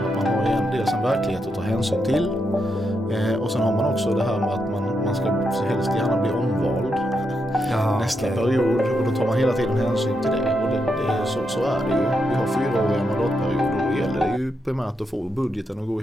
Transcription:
Already playing: C3 G3 D4 E4 B4
0.25 G5
0.46 G5
0.87 F#5
1.09 E5
1.29 G2 G3 A3 E4 B4
1.92 C5
2.14 D5
2.54 D5
2.76 B4
3.59 E5
3.79 E5
4.20 D5
4.42 F#5
4.63 C3 D4
5.26 E5
5.46 G5
5.87 G5
6.08 E5
6.92 G5
7.13 G5
7.55 F#5
7.74 E5
7.96 A2 A3 C4 G4 C5
8.59 B4
8.79 C5
9.22 C5
9.43 B4
10.24 E5
10.46 E5
10.88 D5
11.09 F#5
11.30 C3 G3 D4 E4
11.91 E5
12.13 G5
12.55 G5
12.75 E5
13.59 G5
13.79 G5
14.21 F#5

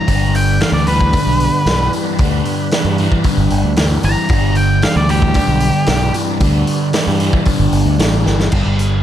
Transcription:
Already playing: A#5
0.07 G1 G2 D3 G3 B3 D4 B4, kick, open hi-hat
0.35 G5, open hi-hat
0.60 G2 E3 F5, snare, open hi-hat
0.72 D2 D5, snare
0.87 G2 E3 B4, open hi-hat
1.01 kick
1.13 G2 D3, kick, open hi-hat
1.27 B1
1.40 open hi-hat
1.66 B1 G2 E3, snare, open hi-hat
1.93 G2 E3, open hi-hat
2.18 D2 G2 D3, kick, open hi-hat
2.45 open hi-hat
2.71 G2 E3, snare, open hi-hat
2.84 G2
2.98 G2 E3, open hi-hat
3.12 kick
3.24 G2 D3, kick, open hi-hat
3.38 G1
3.50 G1, open hi-hat
3.64 D2
3.76 G2 E3, snare, open hi-hat
4.03 G1 G2 E3 A#5, open hi-hat
4.29 G1 G2 D3 G3 B3 D4, kick, open hi-hat
4.55 G5, open hi-hat
4.82 G2 E3 F5, snare, open hi-hat
4.96 D2 D5
5.09 G2 E3 G4, open hi-hat
5.22 kick
5.34 G2 D3, kick, open hi-hat
5.48 B1
5.60 open hi-hat
5.86 B1 G2 E3, snare, open hi-hat
6.14 G2 E3, open hi-hat
6.40 D2 G2 D3, kick, open hi-hat
6.67 open hi-hat
6.93 G2 E3, snare, open hi-hat
7.07 G2, snare
7.20 G2 E3, open hi-hat
7.33 kick
7.45 G2 D3, kick, open hi-hat
7.60 G1
7.73 G1, open hi-hat
7.86 D2
7.99 A1 G2 E3, snare, open hi-hat
8.25 G1 G2 E3, snare
8.39 snare
8.52 G1 G2 D3 G3 B3 D4 B4, kick, crash
8.66 G1
8.79 closed hi-hat

